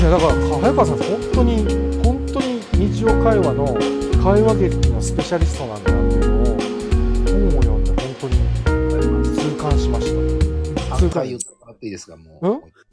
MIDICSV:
0, 0, Header, 1, 5, 480
1, 0, Start_track
1, 0, Key_signature, -6, "minor"
1, 0, Tempo, 697674
1, 204, Time_signature, 4, 2, 24, 8
1, 7655, End_track
2, 0, Start_track
2, 0, Title_t, "Tine electric piano"
2, 0, Program_c, 0, 4
2, 203, Note_on_c, 0, 61, 85
2, 203, Note_on_c, 0, 70, 111
2, 426, Note_off_c, 0, 61, 0
2, 435, Note_on_c, 0, 68, 84
2, 440, Note_on_c, 0, 59, 65
2, 451, Note_off_c, 0, 70, 0
2, 894, Note_off_c, 0, 59, 0
2, 906, Note_on_c, 0, 66, 71
2, 912, Note_on_c, 0, 54, 53
2, 913, Note_on_c, 0, 56, 46
2, 915, Note_on_c, 0, 61, 50
2, 921, Note_on_c, 0, 65, 52
2, 922, Note_on_c, 0, 58, 58
2, 934, Note_off_c, 0, 68, 0
2, 1018, Note_off_c, 0, 66, 0
2, 1030, Note_off_c, 0, 58, 0
2, 1144, Note_on_c, 0, 70, 81
2, 1152, Note_off_c, 0, 61, 0
2, 1160, Note_on_c, 0, 61, 66
2, 1263, Note_off_c, 0, 54, 0
2, 1263, Note_off_c, 0, 56, 0
2, 1267, Note_off_c, 0, 65, 0
2, 1606, Note_off_c, 0, 70, 0
2, 1614, Note_off_c, 0, 61, 0
2, 1875, Note_on_c, 0, 56, 51
2, 1881, Note_on_c, 0, 61, 47
2, 1883, Note_on_c, 0, 65, 57
2, 2112, Note_on_c, 0, 70, 115
2, 2115, Note_off_c, 0, 61, 0
2, 2124, Note_on_c, 0, 61, 97
2, 2347, Note_off_c, 0, 61, 0
2, 2352, Note_on_c, 0, 68, 79
2, 2365, Note_off_c, 0, 70, 0
2, 2370, Note_on_c, 0, 59, 66
2, 2577, Note_off_c, 0, 68, 0
2, 2585, Note_on_c, 0, 68, 90
2, 2590, Note_off_c, 0, 59, 0
2, 2609, Note_on_c, 0, 61, 69
2, 2824, Note_on_c, 0, 66, 73
2, 2829, Note_off_c, 0, 61, 0
2, 2842, Note_off_c, 0, 68, 0
2, 2853, Note_on_c, 0, 58, 66
2, 3064, Note_on_c, 0, 70, 80
2, 3072, Note_off_c, 0, 58, 0
2, 3081, Note_off_c, 0, 66, 0
2, 3091, Note_on_c, 0, 61, 61
2, 3526, Note_off_c, 0, 70, 0
2, 3540, Note_off_c, 0, 61, 0
2, 3772, Note_off_c, 0, 56, 0
2, 3776, Note_off_c, 0, 65, 0
2, 4032, Note_on_c, 0, 70, 108
2, 4035, Note_on_c, 0, 56, 60
2, 4043, Note_on_c, 0, 58, 55
2, 4044, Note_on_c, 0, 65, 65
2, 4048, Note_on_c, 0, 61, 92
2, 4269, Note_off_c, 0, 61, 0
2, 4278, Note_on_c, 0, 68, 85
2, 4285, Note_off_c, 0, 70, 0
2, 4294, Note_on_c, 0, 59, 70
2, 4732, Note_off_c, 0, 56, 0
2, 4734, Note_off_c, 0, 68, 0
2, 4736, Note_off_c, 0, 58, 0
2, 4736, Note_off_c, 0, 65, 0
2, 4741, Note_off_c, 0, 59, 0
2, 4757, Note_on_c, 0, 66, 76
2, 4770, Note_on_c, 0, 58, 58
2, 4990, Note_off_c, 0, 58, 0
2, 4996, Note_on_c, 0, 70, 85
2, 5008, Note_off_c, 0, 66, 0
2, 5009, Note_on_c, 0, 61, 68
2, 5453, Note_off_c, 0, 70, 0
2, 5459, Note_off_c, 0, 61, 0
2, 5961, Note_on_c, 0, 70, 113
2, 5975, Note_on_c, 0, 63, 92
2, 6185, Note_on_c, 0, 68, 91
2, 6193, Note_off_c, 0, 63, 0
2, 6196, Note_on_c, 0, 58, 49
2, 6201, Note_on_c, 0, 61, 46
2, 6205, Note_on_c, 0, 63, 54
2, 6207, Note_on_c, 0, 59, 69
2, 6209, Note_off_c, 0, 70, 0
2, 6545, Note_off_c, 0, 58, 0
2, 6548, Note_off_c, 0, 61, 0
2, 6550, Note_off_c, 0, 63, 0
2, 6643, Note_off_c, 0, 68, 0
2, 6651, Note_on_c, 0, 68, 78
2, 6658, Note_off_c, 0, 59, 0
2, 6683, Note_on_c, 0, 59, 59
2, 6893, Note_on_c, 0, 70, 84
2, 6906, Note_off_c, 0, 59, 0
2, 6915, Note_off_c, 0, 68, 0
2, 6919, Note_on_c, 0, 63, 61
2, 7361, Note_off_c, 0, 70, 0
2, 7374, Note_off_c, 0, 63, 0
2, 7655, End_track
3, 0, Start_track
3, 0, Title_t, "Upright bass"
3, 0, Program_c, 1, 32
3, 0, Note_on_c, 1, 35, 95
3, 92, Note_off_c, 1, 35, 0
3, 116, Note_on_c, 1, 37, 98
3, 189, Note_off_c, 1, 37, 0
3, 203, Note_on_c, 1, 39, 93
3, 608, Note_off_c, 1, 39, 0
3, 922, Note_on_c, 1, 37, 93
3, 1615, Note_off_c, 1, 37, 0
3, 1884, Note_on_c, 1, 34, 85
3, 2086, Note_off_c, 1, 34, 0
3, 2123, Note_on_c, 1, 34, 93
3, 2528, Note_off_c, 1, 34, 0
3, 2845, Note_on_c, 1, 34, 90
3, 3537, Note_off_c, 1, 34, 0
3, 4046, Note_on_c, 1, 30, 92
3, 4450, Note_off_c, 1, 30, 0
3, 4762, Note_on_c, 1, 29, 91
3, 5455, Note_off_c, 1, 29, 0
3, 5726, Note_on_c, 1, 34, 80
3, 5927, Note_off_c, 1, 34, 0
3, 5965, Note_on_c, 1, 35, 96
3, 6370, Note_off_c, 1, 35, 0
3, 6679, Note_on_c, 1, 35, 82
3, 6884, Note_off_c, 1, 35, 0
3, 6927, Note_on_c, 1, 35, 82
3, 7128, Note_off_c, 1, 35, 0
3, 7160, Note_on_c, 1, 39, 92
3, 7406, Note_off_c, 1, 39, 0
3, 7406, Note_on_c, 1, 35, 87
3, 7608, Note_off_c, 1, 35, 0
3, 7655, End_track
4, 0, Start_track
4, 0, Title_t, "Muted upright bass strokes"
4, 837, Note_on_c, 9, 29, 49
4, 905, Note_off_c, 9, 29, 0
4, 2759, Note_on_c, 9, 29, 48
4, 2827, Note_off_c, 9, 29, 0
4, 4682, Note_on_c, 9, 29, 50
4, 4751, Note_off_c, 9, 29, 0
4, 6598, Note_on_c, 9, 29, 45
4, 6667, Note_off_c, 9, 29, 0
4, 7655, End_track
5, 0, Start_track
5, 0, Title_t, "Drums"
5, 122, Note_on_c, 9, 38, 92
5, 191, Note_off_c, 9, 38, 0
5, 201, Note_on_c, 9, 42, 78
5, 202, Note_on_c, 9, 36, 101
5, 270, Note_off_c, 9, 42, 0
5, 271, Note_off_c, 9, 36, 0
5, 359, Note_on_c, 9, 42, 50
5, 427, Note_off_c, 9, 42, 0
5, 440, Note_on_c, 9, 42, 72
5, 509, Note_off_c, 9, 42, 0
5, 595, Note_on_c, 9, 42, 49
5, 664, Note_off_c, 9, 42, 0
5, 693, Note_on_c, 9, 38, 92
5, 762, Note_off_c, 9, 38, 0
5, 836, Note_on_c, 9, 42, 57
5, 905, Note_off_c, 9, 42, 0
5, 916, Note_on_c, 9, 42, 73
5, 921, Note_on_c, 9, 36, 87
5, 985, Note_off_c, 9, 42, 0
5, 990, Note_off_c, 9, 36, 0
5, 1083, Note_on_c, 9, 42, 54
5, 1151, Note_off_c, 9, 42, 0
5, 1163, Note_on_c, 9, 42, 92
5, 1232, Note_off_c, 9, 42, 0
5, 1321, Note_on_c, 9, 42, 44
5, 1390, Note_off_c, 9, 42, 0
5, 1401, Note_on_c, 9, 42, 69
5, 1403, Note_on_c, 9, 36, 87
5, 1470, Note_off_c, 9, 42, 0
5, 1472, Note_off_c, 9, 36, 0
5, 1565, Note_on_c, 9, 42, 43
5, 1633, Note_off_c, 9, 42, 0
5, 1649, Note_on_c, 9, 38, 104
5, 1718, Note_off_c, 9, 38, 0
5, 1798, Note_on_c, 9, 42, 51
5, 1867, Note_off_c, 9, 42, 0
5, 1883, Note_on_c, 9, 36, 98
5, 1887, Note_on_c, 9, 42, 71
5, 1952, Note_off_c, 9, 36, 0
5, 1956, Note_off_c, 9, 42, 0
5, 2042, Note_on_c, 9, 42, 47
5, 2111, Note_off_c, 9, 42, 0
5, 2121, Note_on_c, 9, 42, 84
5, 2190, Note_off_c, 9, 42, 0
5, 2278, Note_on_c, 9, 42, 47
5, 2347, Note_off_c, 9, 42, 0
5, 2360, Note_on_c, 9, 42, 75
5, 2429, Note_off_c, 9, 42, 0
5, 2520, Note_on_c, 9, 42, 49
5, 2588, Note_off_c, 9, 42, 0
5, 2616, Note_on_c, 9, 38, 90
5, 2685, Note_off_c, 9, 38, 0
5, 2760, Note_on_c, 9, 42, 58
5, 2829, Note_off_c, 9, 42, 0
5, 2837, Note_on_c, 9, 42, 71
5, 2843, Note_on_c, 9, 36, 93
5, 2906, Note_off_c, 9, 42, 0
5, 2912, Note_off_c, 9, 36, 0
5, 3000, Note_on_c, 9, 42, 49
5, 3069, Note_off_c, 9, 42, 0
5, 3084, Note_on_c, 9, 42, 93
5, 3152, Note_off_c, 9, 42, 0
5, 3242, Note_on_c, 9, 42, 41
5, 3310, Note_off_c, 9, 42, 0
5, 3325, Note_on_c, 9, 42, 72
5, 3326, Note_on_c, 9, 36, 92
5, 3394, Note_off_c, 9, 42, 0
5, 3395, Note_off_c, 9, 36, 0
5, 3489, Note_on_c, 9, 42, 43
5, 3558, Note_off_c, 9, 42, 0
5, 3571, Note_on_c, 9, 38, 106
5, 3639, Note_off_c, 9, 38, 0
5, 3722, Note_on_c, 9, 42, 50
5, 3725, Note_on_c, 9, 36, 94
5, 3790, Note_off_c, 9, 42, 0
5, 3794, Note_off_c, 9, 36, 0
5, 3809, Note_on_c, 9, 42, 70
5, 3811, Note_on_c, 9, 38, 34
5, 3878, Note_off_c, 9, 42, 0
5, 3880, Note_off_c, 9, 38, 0
5, 3961, Note_on_c, 9, 42, 42
5, 4030, Note_off_c, 9, 42, 0
5, 4042, Note_on_c, 9, 42, 79
5, 4045, Note_on_c, 9, 36, 96
5, 4111, Note_off_c, 9, 42, 0
5, 4114, Note_off_c, 9, 36, 0
5, 4199, Note_on_c, 9, 42, 49
5, 4267, Note_off_c, 9, 42, 0
5, 4278, Note_on_c, 9, 42, 71
5, 4347, Note_off_c, 9, 42, 0
5, 4438, Note_on_c, 9, 42, 50
5, 4507, Note_off_c, 9, 42, 0
5, 4533, Note_on_c, 9, 38, 90
5, 4602, Note_off_c, 9, 38, 0
5, 4675, Note_on_c, 9, 42, 55
5, 4744, Note_off_c, 9, 42, 0
5, 4755, Note_on_c, 9, 42, 66
5, 4762, Note_on_c, 9, 36, 91
5, 4824, Note_off_c, 9, 42, 0
5, 4831, Note_off_c, 9, 36, 0
5, 4916, Note_on_c, 9, 42, 53
5, 4985, Note_off_c, 9, 42, 0
5, 5000, Note_on_c, 9, 42, 93
5, 5069, Note_off_c, 9, 42, 0
5, 5161, Note_on_c, 9, 42, 42
5, 5229, Note_off_c, 9, 42, 0
5, 5242, Note_on_c, 9, 42, 72
5, 5244, Note_on_c, 9, 36, 87
5, 5311, Note_off_c, 9, 42, 0
5, 5313, Note_off_c, 9, 36, 0
5, 5404, Note_on_c, 9, 42, 46
5, 5472, Note_off_c, 9, 42, 0
5, 5489, Note_on_c, 9, 38, 111
5, 5558, Note_off_c, 9, 38, 0
5, 5639, Note_on_c, 9, 42, 54
5, 5708, Note_off_c, 9, 42, 0
5, 5724, Note_on_c, 9, 36, 84
5, 5729, Note_on_c, 9, 42, 72
5, 5793, Note_off_c, 9, 36, 0
5, 5798, Note_off_c, 9, 42, 0
5, 5883, Note_on_c, 9, 42, 47
5, 5952, Note_off_c, 9, 42, 0
5, 5964, Note_on_c, 9, 36, 106
5, 5965, Note_on_c, 9, 42, 81
5, 6033, Note_off_c, 9, 36, 0
5, 6034, Note_off_c, 9, 42, 0
5, 6122, Note_on_c, 9, 42, 43
5, 6190, Note_off_c, 9, 42, 0
5, 6202, Note_on_c, 9, 42, 69
5, 6271, Note_off_c, 9, 42, 0
5, 6359, Note_on_c, 9, 42, 50
5, 6428, Note_off_c, 9, 42, 0
5, 6453, Note_on_c, 9, 38, 98
5, 6522, Note_off_c, 9, 38, 0
5, 6595, Note_on_c, 9, 42, 59
5, 6664, Note_off_c, 9, 42, 0
5, 6676, Note_on_c, 9, 42, 77
5, 6681, Note_on_c, 9, 36, 88
5, 6745, Note_off_c, 9, 42, 0
5, 6749, Note_off_c, 9, 36, 0
5, 6838, Note_on_c, 9, 42, 49
5, 6906, Note_off_c, 9, 42, 0
5, 6919, Note_on_c, 9, 42, 84
5, 6988, Note_off_c, 9, 42, 0
5, 7076, Note_on_c, 9, 42, 38
5, 7145, Note_off_c, 9, 42, 0
5, 7161, Note_on_c, 9, 42, 65
5, 7162, Note_on_c, 9, 36, 88
5, 7230, Note_off_c, 9, 36, 0
5, 7230, Note_off_c, 9, 42, 0
5, 7323, Note_on_c, 9, 42, 41
5, 7391, Note_off_c, 9, 42, 0
5, 7407, Note_on_c, 9, 38, 102
5, 7476, Note_off_c, 9, 38, 0
5, 7556, Note_on_c, 9, 42, 48
5, 7560, Note_on_c, 9, 36, 104
5, 7625, Note_off_c, 9, 42, 0
5, 7629, Note_off_c, 9, 36, 0
5, 7655, End_track
0, 0, End_of_file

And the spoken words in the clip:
いや、だから、早川さん、うん本当に、本当に日常会話の会話劇のスペシャリストなんだなっていうのを、本を読んで本当に。痛感しました。3回言ってもらっていいですか、もう。